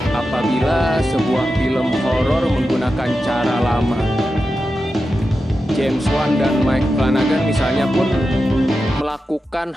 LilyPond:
<<
  \new Staff \with { instrumentName = "Lead electric guitar" } { \time 4/4 \key d \mixolydian \tempo 4 = 160 <d' d''>4 <a' a''>8 <fis' fis''>4 <g' g''>8 <fis' fis''>8 <e' e''>8~ | <e' e''>4 <d' d''>8 <c' c''>4. r4 | <d' d''>4 <g' g''>8 <fis' fis''>4 <g' g''>4 <g' g''>8~ | <g' g''>4 r2. |
<d' d''>2.~ <d' d''>8 <e' e''>8~ | <e' e''>4. <c' c''>4. r4 | }
  \new Staff \with { instrumentName = "Overdriven electric guitar" } { \clef bass \time 4/4 \key d \mixolydian r1 | r1 | r1 | r1 |
<d a d'>8 <d a>8 <d a>8 <d a>8 <d a>8 <d a>8 <d a d'>8 <d a>8 | <c g c'>8 <c g>8 <c g>8 <c g>8 <c g>8 <c g>8 <c g c'>8 <g, d g>8 | }
  \new Staff \with { instrumentName = "Picked electric bass" } { \clef bass \time 4/4 \key d \mixolydian d,8 d,8 d,8 c8 d,8 c8 c,8 b,,8 | c,8 c,8 c,8 e,8 c,8 c,8 c,8 b,,8 | b,,8 b,,8 b,,8 a,8 b,,8 a,8 dis,8 e,,8 | e,,8 e,,8 e,,8 a,,8 e,,8 e,,8 d,8 b,,8 |
d,8 d,8 d,8 c8 d,8 c8 c,8 a,,8 | c,8 c,8 c,8 e,8 c,8 c,8 a,8 b,,8 | }
  \new DrumStaff \with { instrumentName = "Drums" } \drummode { \time 4/4 <hho bd>8 hho8 <hho sn>8 <hho bd>16 bd16 <hho bd>8 <hho bd>8 <hho sn>8 hho8 | <hho bd>8 hho8 <hho sn>8 <hho bd>16 bd16 <hho bd>8 <hho bd>8 <hho sn>8 <hho bd>8 | hho8 hho8 <hho sn>8 <hho bd>16 bd16 <hho bd>8 <hho bd>8 <hho sn>8 <hho bd>8 | hho8 hho8 <hho sn>8 <hho bd>16 bd16 <hho bd>8 <hho bd>8 <hho sn>8 sn8 |
<cymc hho bd>8 hho8 <hho sn>8 <hho bd>16 bd16 <hho bd>8 <hho bd>8 <hho sn>8 hho8 | <hho bd>8 hho8 <hho sn>8 <hho bd>16 bd16 <hho bd>8 <hho bd>8 <hho sn>8 <hho bd>8 | }
>>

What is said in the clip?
apabila sebuah film horor menggunakan cara lama. James Wan dan Mike Flanagan misalnya pun melakukan